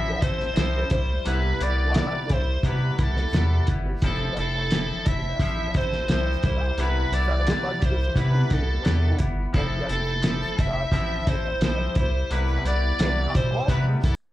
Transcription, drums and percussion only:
0.22 kick medium
0.22 closed hi-hat medium
0.40 snare soft
0.56 snare loud
0.56 closed hi-hat medium
0.90 kick loud
0.90 closed hi-hat medium
1.26 closed hi-hat medium
1.61 closed hi-hat medium
1.94 snare loud
1.94 closed hi-hat medium
2.29 kick loud
2.29 closed hi-hat medium
2.63 kick medium
2.63 closed hi-hat medium
2.99 kick medium
2.99 closed hi-hat medium
3.16 snare soft
3.33 snare loud
3.33 closed hi-hat medium
3.67 kick medium
3.67 closed hi-hat medium
4.02 kick loud
4.02 closed hi-hat medium
4.37 closed hi-hat medium
4.71 snare loud
4.71 closed hi-hat medium
5.06 kick loud
5.06 closed hi-hat medium
5.40 kick medium
5.40 closed hi-hat medium
5.74 kick loud
5.74 closed hi-hat medium
5.92 snare soft
6.08 snare loud
6.08 closed hi-hat medium
6.43 kick loud
6.43 closed hi-hat medium
6.78 closed hi-hat medium
7.13 closed hi-hat medium
7.47 snare loud
7.47 closed hi-hat medium
7.82 kick medium
7.82 closed hi-hat medium
8.16 kick medium
8.16 closed hi-hat medium
8.50 kick medium
8.50 closed hi-hat medium
8.85 snare loud
8.85 closed hi-hat medium
9.19 kick medium
9.19 closed hi-hat medium
9.54 kick loud
9.54 closed hi-hat medium
9.89 closed hi-hat medium
10.23 snare loud
10.23 closed hi-hat medium
10.58 kick medium
10.58 closed hi-hat medium
10.92 kick medium
10.92 closed hi-hat medium
11.27 kick medium
11.27 closed hi-hat medium
11.61 snare loud
11.61 closed hi-hat medium
11.95 kick loud
11.95 closed hi-hat medium
12.31 closed hi-hat medium
12.66 closed hi-hat medium
12.99 snare loud
12.99 closed hi-hat medium
13.35 kick medium
13.35 closed hi-hat medium
13.68 kick medium
13.68 closed hi-hat medium
14.04 kick loud
14.04 closed hi-hat medium

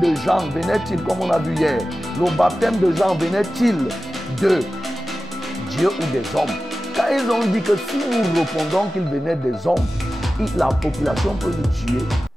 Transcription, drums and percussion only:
0.04 closed hi-hat soft
0.16 open hi-hat loud
0.28 closed hi-hat medium
0.39 closed hi-hat soft
0.51 closed hi-hat soft
0.63 open hi-hat loud
0.74 closed hi-hat soft
0.86 closed hi-hat soft
0.98 closed hi-hat soft
1.10 open hi-hat loud
1.21 closed hi-hat soft
1.33 closed hi-hat soft
1.45 closed hi-hat soft
1.56 open hi-hat loud
1.68 closed hi-hat soft
1.80 closed hi-hat soft
1.92 closed hi-hat soft
2.03 open hi-hat loud
2.15 closed hi-hat soft
2.27 snare soft
2.27 closed hi-hat soft
2.38 closed hi-hat soft
2.50 open hi-hat loud
2.62 snare soft
2.62 closed hi-hat medium
2.74 closed hi-hat soft
2.85 closed hi-hat soft
2.97 snare medium
2.97 open hi-hat loud
3.09 closed hi-hat soft
3.21 snare medium
3.21 closed hi-hat soft
3.32 closed hi-hat soft
3.44 open hi-hat loud
3.56 closed hi-hat medium
3.68 closed hi-hat soft
3.79 closed hi-hat soft
3.91 snare medium
3.91 open hi-hat loud
4.03 closed hi-hat soft
4.14 snare medium
4.14 closed hi-hat medium
4.26 closed hi-hat soft
4.38 open hi-hat loud
4.50 closed hi-hat medium
4.61 closed hi-hat soft
4.73 closed hi-hat soft
4.85 snare medium
4.85 open hi-hat loud
4.96 closed hi-hat medium
5.08 snare medium
5.08 closed hi-hat medium
5.20 closed hi-hat soft
5.32 open hi-hat loud
5.43 snare medium
5.43 closed hi-hat medium
5.55 closed hi-hat medium
5.67 closed hi-hat soft
5.78 snare medium
5.78 open hi-hat loud
5.90 closed hi-hat soft
6.02 snare medium
6.02 closed hi-hat medium
6.13 closed hi-hat soft
6.25 snare medium
6.25 open hi-hat loud
6.37 closed hi-hat medium
6.49 snare medium
6.49 closed hi-hat medium
6.60 closed hi-hat soft
6.72 snare medium
6.72 open hi-hat loud
6.84 closed hi-hat medium
6.96 snare medium
6.96 closed hi-hat medium
7.07 closed hi-hat soft
7.19 snare medium
7.19 open hi-hat loud
7.31 closed hi-hat medium
7.42 snare medium
7.42 closed hi-hat medium
7.54 closed hi-hat soft
7.66 snare medium
7.66 open hi-hat loud
7.78 closed hi-hat medium
7.89 snare medium
7.89 closed hi-hat medium
8.01 snare medium
8.01 closed hi-hat soft
8.13 snare medium
8.13 open hi-hat loud
8.24 snare medium
8.24 closed hi-hat medium
8.36 snare medium
8.36 closed hi-hat medium
8.48 snare medium
8.48 closed hi-hat soft
8.60 snare loud
8.60 open hi-hat loud
8.71 snare medium
8.71 closed hi-hat medium
9.30 high tom medium
9.42 high tom medium
9.53 mid tom medium
9.65 mid tom medium
9.77 kick loud
9.77 closed hi-hat medium
9.77 crash loud
9.89 closed hi-hat soft
10.00 finger snap medium
10.00 open hi-hat loud
10.12 clap soft
10.12 closed hi-hat medium
10.24 kick loud
10.24 clap loud
10.24 closed hi-hat medium
10.35 closed hi-hat soft
10.47 open hi-hat loud
10.59 closed hi-hat medium
10.71 kick loud
10.71 closed hi-hat medium
10.82 finger snap medium
10.82 closed hi-hat soft
10.94 open hi-hat loud
11.06 closed hi-hat medium
11.17 kick loud
11.17 clap loud
11.17 closed hi-hat medium
11.29 closed hi-hat soft
11.41 open hi-hat loud
11.53 closed hi-hat medium
11.64 kick loud
11.64 closed hi-hat medium
11.76 closed hi-hat soft
11.88 finger snap medium
11.88 open hi-hat loud
11.99 closed hi-hat medium
12.11 kick loud
12.11 clap loud
12.11 closed hi-hat medium
12.23 closed hi-hat soft

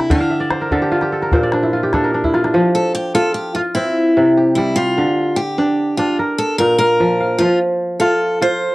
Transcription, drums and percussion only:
0.10 calabash thump medium
0.51 calabash click medium
0.61 calabash click soft
0.71 calabash thump medium
1.01 calabash click soft
1.22 calabash click soft
1.32 calabash thump medium
1.42 calabash click soft
1.52 calabash click medium
1.63 calabash click soft
1.93 calabash thump medium
1.93 calabash click medium
2.04 calabash click soft
2.14 calabash click soft
2.24 calabash thump soft
2.34 calabash click soft
2.44 calabash click medium

